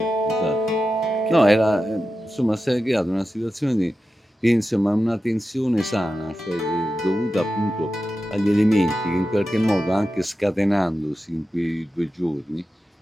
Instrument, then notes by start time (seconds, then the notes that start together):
guzheng
Already playing: A3
0.30 B3
0.68 A3
1.02 G3
5.78 G3 G4
6.39 G4
6.51 B4
6.59 A4
6.99 B4
7.34 A2 A4
7.93 B4
8.03 B4
8.09 B4
8.17 B4
8.22 B4
8.31 B4
8.38 B4
8.46 B4
8.54 B4
8.71 A4
8.88 B2 B4
9.46 D5
9.53 B5
9.57 G5 A5
9.63 E5
9.68 D5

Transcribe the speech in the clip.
Esatto No, era, eh, insomma, si è creata una situazione di, insomma, una tensione sana, cioè dovuta appunto agli elementi che in qualche modo, anche scatenandosi in quei due giorni,